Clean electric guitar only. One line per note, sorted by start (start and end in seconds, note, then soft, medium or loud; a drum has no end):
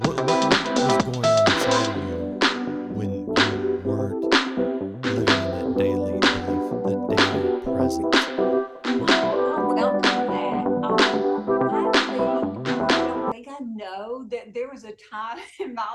0.28 0.47 C4 medium
0.28 0.47 E4 loud
0.28 0.47 B4 loud
0.65 0.76 C4 medium
0.65 0.76 E4 medium
0.65 0.76 B4 medium
0.89 1.00 C4 loud
0.89 1.00 E4 loud
0.89 1.00 G4 loud
1.13 muted clean electric guitar stroke soft
1.24 1.46 E5 medium
1.47 1.92 G5 medium
1.60 1.90 C4 medium
1.60 1.90 E4 medium
1.60 1.90 B4 medium
1.94 2.13 F#4 loud
1.94 2.13 G4 medium
2.32 2.42 F#4 medium
2.32 2.43 G4 medium
2.32 2.43 B4 medium
2.55 muted clean electric guitar stroke loud
2.66 2.85 F#4 medium
2.66 2.85 G4 medium
2.66 2.85 B4 medium
3.03 muted clean electric guitar stroke soft
3.37 3.51 F#4 medium
3.37 3.51 G4 medium
3.37 3.51 B4 medium
3.61 muted clean electric guitar stroke soft
3.75 muted clean electric guitar stroke soft
3.85 4.04 C4 loud
3.85 4.04 E4 medium
3.85 4.04 B4 loud
4.23 4.33 C4 medium
4.23 4.33 E4 medium
4.23 4.33 B4 medium
4.47 muted clean electric guitar stroke loud
4.57 4.76 C4 medium
4.57 4.76 E4 medium
4.57 4.76 G4 medium
4.94 muted clean electric guitar stroke soft
5.27 5.42 C4 medium
5.27 5.42 E4 medium
5.27 5.42 B4 medium
5.27 5.50 E5 medium
5.52 5.74 G5 medium
5.52 muted clean electric guitar stroke soft
5.75 5.94 F#4 loud
5.75 5.94 G4 medium
5.75 5.94 B4 medium
6.13 6.23 F#4 medium
6.13 6.24 G4 medium
6.13 6.24 B4 medium
6.37 muted clean electric guitar stroke loud
6.47 6.66 F#4 medium
6.47 6.66 G4 medium
6.47 6.66 B4 medium
6.84 muted clean electric guitar stroke soft
7.19 7.32 F#4 medium
7.19 7.32 G4 medium
7.19 7.32 B4 medium
7.43 muted clean electric guitar stroke soft
7.56 muted clean electric guitar stroke soft
7.66 7.85 C4 loud
7.66 7.85 E4 medium
7.66 7.85 B4 loud
8.04 8.14 C4 medium
8.04 8.14 E4 medium
8.04 8.14 B4 medium
8.27 muted clean electric guitar stroke loud
8.38 8.57 C4 medium
8.38 8.57 E4 medium
8.38 8.57 F#4 medium
8.75 muted clean electric guitar stroke soft
9.09 9.23 C4 medium
9.09 9.23 E4 medium
9.09 9.23 F#4 medium
9.09 9.32 E5 medium
9.33 9.55 D5 medium
9.33 muted clean electric guitar stroke soft
9.46 muted clean electric guitar stroke soft
9.57 9.76 F#4 loud
9.57 9.76 G4 medium
9.57 9.76 B4 medium
9.94 10.05 F#4 medium
9.94 10.05 G4 medium
9.94 10.05 D5 medium
10.18 muted clean electric guitar stroke loud
10.28 10.47 F#4 medium
10.28 10.47 G4 medium
10.28 10.47 B4 medium
10.65 muted clean electric guitar stroke soft
10.99 11.13 F#4 medium
10.99 11.13 G4 medium
10.99 11.13 B4 medium
11.23 muted clean electric guitar stroke soft
11.37 muted clean electric guitar stroke soft
11.47 11.66 C4 loud
11.47 11.66 E4 medium
11.47 11.66 B4 loud
11.84 11.95 C4 medium
11.84 11.95 E4 medium
11.84 11.95 B4 medium
12.09 muted clean electric guitar stroke loud
12.19 12.38 C4 medium
12.19 12.38 E4 medium
12.19 12.38 B4 medium
12.56 muted clean electric guitar stroke soft
12.90 13.04 C4 medium
12.90 13.04 E4 medium
12.90 13.04 F#4 medium
13.14 muted clean electric guitar stroke soft
13.28 muted clean electric guitar stroke soft